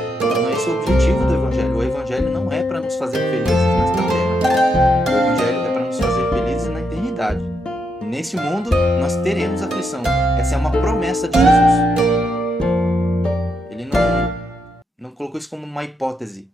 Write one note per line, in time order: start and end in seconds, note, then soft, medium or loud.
0.00 0.84 A#2 medium
0.00 0.20 C4 medium
0.00 0.23 A4 soft
0.00 0.21 D#5 medium
0.20 0.28 A#3 medium
0.20 0.55 F4 soft
0.20 0.30 D5 medium
0.30 0.36 C4 medium
0.30 0.35 D#5 medium
0.34 0.52 A#3 medium
0.34 0.55 D5 medium
0.52 0.84 A3 medium
0.52 0.87 A4 soft
0.52 0.86 C5 medium
0.86 1.09 C2 medium
0.86 1.81 G3 medium
0.86 1.19 C4 medium
0.86 1.81 A#4 medium
1.20 1.84 C2 medium
1.20 1.50 C4 soft
1.51 1.83 C4 medium
1.84 2.16 C4 medium
2.17 2.40 G2 medium
2.17 2.49 C4 medium
2.51 2.81 C4 soft
2.83 3.12 C4 medium
3.13 3.43 D#3 medium
3.13 3.44 C4 soft
3.13 3.47 G4 medium
3.46 3.66 F2 medium
3.46 3.90 F3 medium
3.46 4.10 F3 medium
3.46 3.91 A4 medium
3.77 4.40 F2 medium
3.77 4.08 C4 soft
3.94 4.08 G3 medium
3.94 4.10 A#4 medium
4.08 4.41 F3 medium
4.08 4.38 A3 medium
4.08 4.43 C5 medium
4.41 4.73 C4 medium
4.41 4.47 D#4 medium
4.41 4.50 G5 loud
4.47 4.54 F4 medium
4.47 4.56 A5 medium
4.54 5.01 D#4 medium
4.54 5.06 G5 medium
4.74 4.94 C2 medium
4.74 5.05 F3 medium
5.06 5.36 C4 medium
5.06 5.35 D4 medium
5.06 5.38 F5 loud
5.37 5.67 F3 medium
5.37 5.96 C4 medium
5.37 6.02 D#5 loud
5.68 5.99 C4 soft
5.99 6.21 A#1 medium
5.99 6.63 A#3 medium
5.99 7.97 A#3 medium
5.99 7.98 D5 medium
6.32 6.96 A#1 medium
6.32 6.63 F4 soft
6.64 6.95 A#3 soft
6.96 7.29 F4 soft
7.30 7.52 F2 medium
7.30 7.64 A#3 medium
7.66 8.00 F4 soft
8.01 8.36 A#3 soft
8.36 8.46 D4 medium
8.36 8.70 F4 soft
8.36 8.46 F5 medium
8.71 9.59 F2 medium
8.71 9.37 F3 medium
8.71 9.69 C4 medium
8.71 9.69 D#5 medium
9.38 9.92 D#4 soft
9.38 9.93 F4 soft
9.38 9.93 A4 soft
9.71 9.80 C4 medium
9.71 9.80 D#5 medium
10.04 10.90 C2 medium
10.04 10.70 C3 medium
10.04 11.31 C4 medium
10.04 11.33 F5 medium
10.72 11.23 D#4 soft
10.72 11.23 F4 soft
10.72 11.24 A4 medium
11.33 12.17 A#1 medium
11.33 11.96 A#3 medium
11.33 11.93 D4 loud
11.33 11.99 G5 loud
11.96 13.21 A#3 medium
11.96 12.48 G4 soft
11.96 12.48 A#4 soft
11.96 12.48 D5 medium
11.96 13.22 D5 medium
12.60 13.46 F2 medium
12.60 13.24 F3 medium
13.24 13.79 G4 soft
13.24 13.79 A#4 soft
13.24 13.79 D5 soft
13.92 14.24 A#1 medium
13.92 14.24 A#2 medium
13.92 14.24 F3 soft
13.92 14.24 A#3 soft
13.92 14.24 D4 medium
13.92 14.24 F4 soft
13.92 14.24 G4 soft
13.92 14.25 D5 medium
13.92 14.25 F5 medium